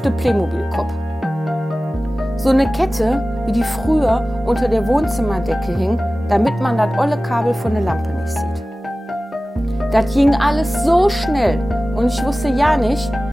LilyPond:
<<
  \new Staff \with { instrumentName = "Felt piano" } { \time 4/4 \key aes \major \tempo 4 = 126 r8 g''4 aes''4 g''8 f''8 ees''8 | r8 ees''4 aes''4 f''4 g''8 | r8 f''4 g''4 f''4 g''8 | r8 f''4 bes''4 g''4 aes''8 |
r8 g''4 aes''4 g''8 f''8 ees''8 | r8 ees''4 aes''4 f''4 g''8 | r8 f''4 g''4 f''4 g''8 | }
  \new Staff \with { instrumentName = "Glass harmonica" } { \time 4/4 \key aes \major << { <f'' bes''>1 | f''1~ | f''1 | g''1~ |
g''2 r2 | f''1 | ees''1 | } \\ { <ees' bes' des''>1 | <aes aes' bes' c''>1~ | <aes aes' bes' c''>1 | <ees' des''>1~ |
<ees' des''>2 r2 | <aes aes' bes' c''>1~ | <aes aes' bes' c''>1 | } >> }
  \new Staff \with { instrumentName = "Synth keys" } { \time 4/4 \key aes \major <g g' ees''>8 g4 g8 g8 g8 g'8 ees''8 | bes8 bes4 bes8 bes8 bes8 bes'8 f''8 | bes8 bes4 bes8 bes8 bes8 bes'8 f''8 | g8 g4 g8 g8 g8 g'8 ees''8 |
g8 g4 g2~ g8 | bes8 bes4 bes8 bes8 bes8 bes'8 f''8 | bes8 bes4 bes8 bes8 bes8 bes'8 f''8 | }
  \new Staff \with { instrumentName = "808-style bass" } { \clef bass \time 4/4 \key aes \major ees,8 ees,2 ees4. | aes,,4. aes,,2~ aes,,8 | aes,,8 aes,,2 aes,,4. | ees,4. bes,2~ bes,8 |
ees,8 ees,4. r2 | aes,,4. aes,,2~ aes,,8 | aes,,8 aes,,2 aes,,4. | }
>>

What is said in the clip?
de Playmobil-Kopf. So eine Kette, wie die früher unter der Wohnzimmerdecke hing, damit man das olle Kabel von der Lampe nicht sieht. Das ging alles so schnell und ich wusste ja nicht,